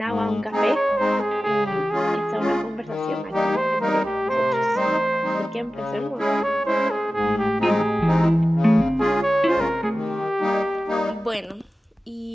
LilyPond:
<<
  \new Staff \with { instrumentName = "Flugelhorn" } { \time 3/4 \key aes \major \tempo 4 = 128 r4 aes'8 des''8 c''8 aes'8 | aes'8 g'8 aes'4. r8 | r4 g'8 c''8 bes'8 g'8 | c''8 bes'8 c''4. r8 |
r4 aes'8 des''8 c''8 aes'8 | aes'8 g'8 aes'4. r8 | r4 aes'8 des''8 c''16 bes'8 aes'16 | g'2~ g'8 r8 | }
  \new Staff \with { instrumentName = "Accordion" } { \time 3/4 \key aes \major aes,4 <aes c' ees'>8 r8 <aes c' ees'>8 r8 | des4 <aes des' f'>8 r8 <aes des' f'>8 r8 | ees4 <g bes ees'>8 r8 <g bes ees'>8 r8 | c4 <g c' ees'>8 r8 <g c' ees'>8 r8 |
des4 <aes des' fes'>8 r8 <aes des' fes'>8 r8 | aes,4 <aes c' ees'>8 r8 <aes c' ees'>8 r8 | des4 <aes des' f'>8 r8 <aes des' f'>8 r8 | ees4 <g bes ees'>8 r8 <g bes ees'>8 r8 | }
>>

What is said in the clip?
agua, un café y que sea una conversación aquí entre nosotros. Así que empecemos. Bueno,